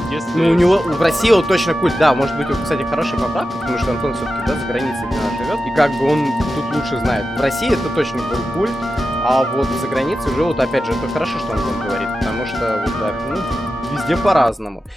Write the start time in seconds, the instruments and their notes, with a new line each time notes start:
Already playing: bagpipes A#2 A#3 C5
0.27 snare
0.43 bagpipes A#4
0.58 bagpipes C5, concert bass drum, snare
0.75 snare
0.88 bagpipes F5, snare
0.92 bagpipes D5
1.08 snare
1.20 bagpipes D5 F5
1.24 concert bass drum, snare
1.56 snare
1.85 bagpipes G5 A#5, concert bass drum, snare
1.98 bagpipes G#5
2.04 bagpipes G5
2.15 bagpipes G5
2.21 bagpipes F5, snare
2.41 bagpipes G5
2.46 bagpipes D#5
2.53 bagpipes D5, concert bass drum, snare
2.86 snare
3.02 bagpipes D#5, snare
3.17 bagpipes D5, concert bass drum, snare
3.50 snare
3.62 bagpipes F5 G5
3.66 snare
3.82 bagpipes D5, concert bass drum, snare
4.14 snare
4.26 bagpipes G5
4.31 bagpipes F5
4.42 bagpipes G5 A#5
4.47 concert bass drum, snare
4.79 bagpipes G#5, snare
4.86 bagpipes A#5
4.92 bagpipes G#5
5.03 bagpipes C6
5.11 bagpipes A#5, concert bass drum, snare
5.43 snare
5.76 snare
5.92 snare
6.08 snare
6.25 snare
6.40 bagpipes D5, concert bass drum, snare
6.71 bagpipes F5 G5, snare
7.05 bagpipes G5, concert bass drum, snare
7.36 bagpipes F5, snare
7.69 bagpipes D5, concert bass drum, snare
8.01 snare
8.17 bagpipes D#5, snare
8.31 bagpipes D5 F5, concert bass drum, snare
8.66 snare
8.82 bagpipes F5, snare
8.97 bagpipes D#5, concert bass drum, snare
9.30 snare
9.43 bagpipes D5 F5
9.63 concert bass drum, snare
9.95 bagpipes C5, snare
10.19 bagpipes D5
10.25 bagpipes C5, concert bass drum, snare
10.59 snare
10.74 bagpipes A#4
10.91 bagpipes C5, concert bass drum, snare
11.08 snare
11.24 bagpipes D5, snare
11.40 snare
11.53 bagpipes D5 F5, concert bass drum, snare
11.63 bagpipes C5
11.71 bagpipes D5
11.81 bagpipes G5
11.88 bagpipes F5, snare
12.14 bagpipes G#5
12.21 bagpipes G5, concert bass drum, snare
12.54 bagpipes F5, snare
12.83 bagpipes D5 G5, concert bass drum, snare
12.95 bagpipes D#5
13.01 bagpipes D5
13.18 snare
13.31 bagpipes F5
13.35 bagpipes D#5, snare
13.51 bagpipes D5, concert bass drum, snare
13.59 bagpipes D#5
13.67 bagpipes D5
13.83 snare
13.96 bagpipes F5 G5, snare
14.15 bagpipes D5, concert bass drum, snare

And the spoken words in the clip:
если... Ну, у него в России он точно культ, да, может быть, вот, кстати, хорошая поправка, потому что Антон все-таки, да, за границей для нас живет, и как бы он тут лучше знает. В России это точно был культ, а вот за границей уже, вот опять же, это хорошо, что Антон говорит, потому что вот, а, ну, везде по-разному.